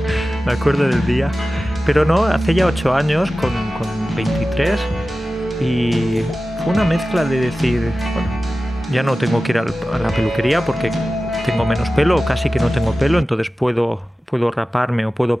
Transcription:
Already playing: C#2 F#3 A3 C#4 E4 A4 G#5
0.04 A3, ride
0.08 E4, kick
0.14 A4
0.33 ride
0.50 ride, triangle
0.75 snare
0.91 C#2, snare, ride, shaker
1.29 A3, triangle
1.33 E4, ride
1.39 G#4
1.58 kick
1.75 ride
2.17 ride
2.41 ride, triangle
2.58 snare, ride, shaker
2.83 F#1
3.00 ride
3.25 snare
3.38 E3 A3 D4, kick
3.42 E1 D4 F#4, ride
3.47 F#4
3.83 ride, triangle
4.09 snare
4.25 B1 C#5, snare, ride, shaker
4.63 A3, ride, triangle
4.67 D4 B4
4.72 F#4
4.91 kick
5.08 F#1 A4, ride
5.51 ride
5.92 snare, open hi-hat, shaker
6.16 snare, triangle
6.29 E5 F#5
6.33 E1, ride
6.59 snare
6.69 A3
6.74 D4 E4, kick, ride
6.79 G#4
6.99 ride
7.16 ride, triangle
7.43 snare
7.58 B1, snare, ride, shaker
7.96 A3, triangle
8.01 D4, ride
8.06 F#4
8.24 kick
8.43 ride
8.84 ride
9.07 ride, triangle
9.25 snare, ride, shaker
9.67 D1 B4, ride
9.92 A1, snare
10.04 A3
10.09 F#1 F#3 C#4 E4 C#5, kick, ride
10.14 G#4
10.50 E5, ride, triangle
10.76 snare
10.91 snare, ride, shaker
11.29 A3
11.33 E4, ride, triangle
11.38 G#4
11.58 kick
11.75 C#2 F#5, ride
12.17 E5, ride
12.58 snare, open hi-hat, shaker
12.82 snare, triangle
13.01 ride

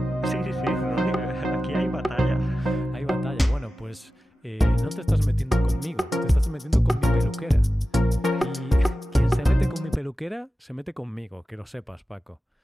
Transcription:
Already playing: C2 F#3 C4 D#4 C5 D#5 F#5
0.23 F#3 D#4 C5
0.67 F#3 D#4 C5, cross-stick
0.97 F#3 D#4 C5
1.14 cross-stick
1.44 F#3 D#4 C5
1.75 F#3 D#4 C5
2.05 cross-stick
2.18 C2 F#3 D#4 C5
2.65 F#3 D#4 C5
3.09 F#3 D#4 C5, cross-stick
3.40 kick, snare
4.61 A#1 F3 C#4 A#4, kick, shaker
4.78 shaker
4.91 closed hi-hat, shaker
5.08 G#1, shaker
5.21 shaker
5.39 shaker
5.51 A#1 F3 C#4 A#4, cross-stick, closed hi-hat, shaker
5.69 shaker
5.82 shaker
5.99 cross-stick, shaker
6.12 F3 C#4 A#4, closed hi-hat, shaker
6.29 kick, shaker
6.43 shaker
6.60 shaker
6.73 A#1, kick, closed hi-hat, shaker
6.90 cross-stick, shaker
7.03 A#1 F3 C#4 A#4, shaker
7.20 shaker
7.34 closed hi-hat, shaker
7.51 G#1, kick, shaker
7.64 shaker
7.81 shaker
7.94 A#1 F3 C#4 A#4, closed hi-hat, shaker
8.11 shaker
8.24 F3 C#4 A#4, shaker
8.41 cross-stick, shaker
8.55 closed hi-hat, shaker
8.71 F3 C#4 A#4, kick, shaker
8.85 cross-stick, shaker
9.02 shaker
9.15 A#1 F3 C#4 A#4, kick, closed hi-hat, shaker
9.32 cross-stick, shaker
9.45 C2 F#3 D#4 C5, kick, shaker
9.63 shaker
9.76 closed hi-hat, shaker

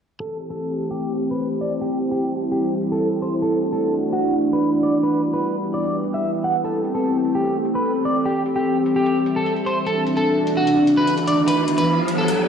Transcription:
0.20 E3 A3 C4 G4 A4, closed hi-hat
0.40 closed hi-hat
0.50 A4, closed hi-hat
0.60 C5
0.80 A5, closed hi-hat
0.91 G4
1.01 closed hi-hat
1.21 closed hi-hat
1.31 B4
1.41 closed hi-hat
1.51 closed hi-hat
1.61 D5, closed hi-hat
1.81 G3 E4 G4, closed hi-hat
2.01 closed hi-hat
2.11 G4, closed hi-hat
2.40 G5, closed hi-hat
2.52 G4
2.62 closed hi-hat
2.82 closed hi-hat
2.92 A4
3.02 closed hi-hat
3.12 closed hi-hat
3.22 C5, closed hi-hat
3.42 A3 D4 F#4 A4, closed hi-hat
3.62 F#5, closed hi-hat
3.73 A4, closed hi-hat
4.03 closed hi-hat
4.07 D5
4.13 F#4
4.23 closed hi-hat
4.43 closed hi-hat
4.53 B4
4.63 closed hi-hat
4.73 closed hi-hat
4.83 D5, closed hi-hat
5.03 G3 B3 G4 B4, closed hi-hat
5.24 closed hi-hat
5.34 B4, closed hi-hat
5.46 G5
5.64 B4, closed hi-hat
5.74 D5
5.84 closed hi-hat
6.04 closed hi-hat
6.14 E5
6.24 closed hi-hat
6.34 closed hi-hat
6.44 F#5, closed hi-hat
6.64 A3 C4 A4, closed hi-hat
6.85 A4, closed hi-hat
6.95 A4, closed hi-hat
7.25 closed hi-hat
7.35 G4
7.45 closed hi-hat
7.65 closed hi-hat
7.75 B4
7.85 closed hi-hat
7.95 closed hi-hat
8.05 D5, closed hi-hat
8.25 G3 C4 G4, closed hi-hat
8.46 closed hi-hat
8.51 G4
8.56 G4, closed hi-hat
8.86 closed hi-hat
8.96 G4 E5
9.06 closed hi-hat
9.26 closed hi-hat
9.36 A4
9.46 closed hi-hat
9.56 closed hi-hat
9.66 C5, closed hi-hat
9.87 E3 A3 D4 F#4 A4, closed hi-hat, riser
10.07 closed hi-hat
10.17 A4, closed hi-hat
10.43 F#4
10.47 closed hi-hat
10.57 F#4
10.67 closed hi-hat
10.87 closed hi-hat
10.97 B4
11.07 closed hi-hat
11.18 closed hi-hat
11.28 D5, closed hi-hat
11.48 G3 B3 G4 B4, closed hi-hat
11.68 closed hi-hat
11.78 B4, closed hi-hat
11.84 G4
12.08 closed hi-hat
12.18 A4
12.28 closed hi-hat

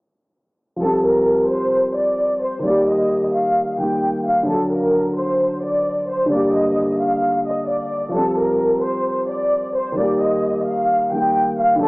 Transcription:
0.76 F3 G3
0.82 C4 A4
0.87 G4
1.05 A#4
1.51 C5
1.97 D5
2.43 C5
2.59 D#3 G3
2.66 A#3 D5
2.70 G4
2.89 D#5
3.34 F5
3.78 D#3 G3 A#3 G5
3.83 G4
4.26 F5
4.43 D3 F#3
4.49 A4
4.54 F#4
4.72 A#4
5.17 C5
5.63 D5
6.09 C5
6.26 D3 G3
6.32 A#3 D5
6.37 G4
6.55 D#5
7.00 F5
7.46 D#5
7.69 D5
8.09 F3 G3
8.15 C4 A4
8.20 G4
8.38 A#4
8.84 C5
9.29 D5
9.75 C5
9.92 D#3 G3
9.98 A#3 D5
10.03 G4
10.21 D#5
10.67 F5
11.10 D#3 G3 A#3 G5
11.16 G4
11.59 F5
11.76 D3 F#3
11.81 A4

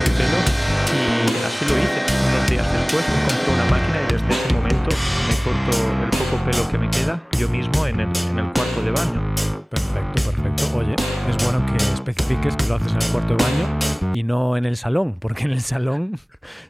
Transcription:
0.06 A#1, kick, ride
0.46 kick, ride
0.68 G1
0.87 ride
1.07 A#2
1.27 snare, ride
1.68 C#2, ride
2.08 C2, ride
2.48 F1, kick, ride
2.89 ride
3.08 D2
3.29 ride
3.49 F2
3.69 kick
4.09 A1, kick
4.30 snare
4.50 F1, kick
4.70 kick
4.91 F1, kick, crash
5.31 kick, closed hi-hat
5.51 C2
5.72 closed hi-hat
6.12 F1, snare, closed hi-hat
6.52 closed hi-hat
6.72 A1
6.92 closed hi-hat
7.33 A#1, kick, closed hi-hat
7.73 kick, closed hi-hat
7.95 F2
8.14 closed hi-hat
8.55 A#1, snare, closed hi-hat
8.96 closed hi-hat
9.15 G#1
9.37 closed hi-hat
9.76 G1, kick, closed hi-hat
10.17 kick, closed hi-hat
10.37 D2
10.58 closed hi-hat
10.98 G1, snare, closed hi-hat
11.39 closed hi-hat
11.58 C2
11.79 closed hi-hat
12.18 D2, kick, closed hi-hat
12.59 kick, closed hi-hat
12.80 A1
13.00 closed hi-hat
13.39 D2, snare, closed hi-hat
13.81 closed hi-hat
14.01 F#2

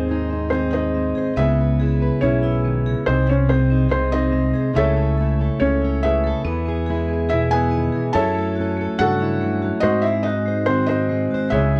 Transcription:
Already playing: D#2 G#2 D#3 C4 D#4 G#4 C5
0.09 G#3 D#4 G#4
0.30 C4 D#4
0.50 D#3 C4 D#4 G#4 C5
0.73 C4 D#4 C5 D#5
0.94 G#3 C4
1.15 G#4 C5
1.36 C#2 C#3 B3 E4 G#4 B4 E5
1.58 B3 B4
1.80 G#3 E4 G#4
2.00 B3 B4
2.21 B1 G#2 C#4 E4 G#4 C#5
2.43 B3 E4
2.65 D#3 B3
2.86 C#3 G#4
3.06 C2 C3 C4 D#4 G#4 C5
3.28 C4 C#4 C5 C#5
3.49 G#3 C4 D#4 G#4 C5
3.70 C4 D#4
3.90 C3 C4 D#4 G#4 C5
4.11 C4 D#4 C5 D#5
4.32 G#3 C4
4.54 G#4 C5
4.74 C#2 C#3 A3 C#4 E4 A4 C#5 E5
4.78 A4
4.97 C#4 A4
5.17 A3 E4 A4
5.39 C#4 A4
5.60 C#2 C#3 C#4 E4 A4 C#5
5.82 C#4 E4
6.03 A3 C#4 E4 G#4 B4 E5
6.24 A4
6.44 E2 E3 B3
6.66 B3 G#4
6.86 G#3 E4 G#4
7.08 B3
7.13 G#4
7.29 B2 E4 G#4 E5
7.33 E4
7.50 E4 G#4 B4 G#5
7.55 B3
7.71 D#3 B3
7.92 E3 G#4
8.13 F#2 E4 A4 C#5 E5 A5
8.17 F#3 C#4 E4 A4
8.35 A3 A4
8.55 F#4
8.60 C#4 A4
8.77 A3 A4
8.98 G2 C#3 F#4 A4 F#5
9.20 C#4 E4
9.41 E3 A3
9.62 F#3 F#4
9.80 G#2 D#4 F#4 C5 D#5
9.86 G#2 C4
10.02 G#3 E4 E5
10.06 C5
10.23 D#4 F#4 D#5
10.27 G#3 F#4
10.46 G#3 C5
10.66 D#3 C4 F#4 C5
10.86 C4 D#4 C5 D#5
10.91 C4
11.09 G#3
11.31 F#4 C5
11.50 C#2 E4 G#4 C#5 E5
11.55 C#3 C#4
11.73 E4 G#4

